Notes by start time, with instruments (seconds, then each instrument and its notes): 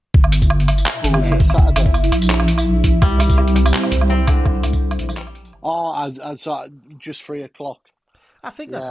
0.14 wobble bass G1, synth texture E4 E5, kick
0.24 low woodblock
0.32 closed hi-hat, tambourine
0.42 kick, tambourine
0.50 low woodblock
0.60 closed hi-hat
0.68 closed hi-hat, low woodblock
0.78 tambourine
0.86 clap, low woodblock
1.04 wobble bass G1, closed hi-hat
1.14 low woodblock
1.32 low woodblock
1.40 kick, closed hi-hat
1.50 low woodblock
1.58 kick
1.76 wobble bass G1, closed hi-hat, tambourine, low woodblock
1.86 kick
1.94 tambourine, low woodblock
2.04 closed hi-hat
2.12 wobble bass A#1, closed hi-hat, low woodblock
2.22 tambourine
2.30 clap
2.40 low woodblock
2.48 closed hi-hat
2.58 tambourine, low woodblock
2.84 kick, closed hi-hat
3.02 wobble bass C2, koto G3, analog synth pad G3 C4 E4 C5, kick, low woodblock
3.20 closed hi-hat, tambourine, low woodblock
3.30 kick, tambourine
3.38 low woodblock
3.48 closed hi-hat
3.56 closed hi-hat
3.66 tambourine, low woodblock
3.74 clap
3.83 low woodblock
3.92 wobble bass C2, closed hi-hat
4.01 low woodblock
4.10 koto C4
4.27 koto D3, kick, closed hi-hat, low woodblock
4.45 kick, low woodblock
4.63 wobble bass C2, closed hi-hat, tambourine, low woodblock
4.73 kick, tambourine
4.91 closed hi-hat, low woodblock
4.99 wobble bass A#1, closed hi-hat
5.09 tambourine, low woodblock
5.17 koto G3, clap
5.27 low woodblock
5.35 closed hi-hat
5.45 tambourine
5.53 wobble bass G1, low woodblock
5.71 koto D3, kick, closed hi-hat, low woodblock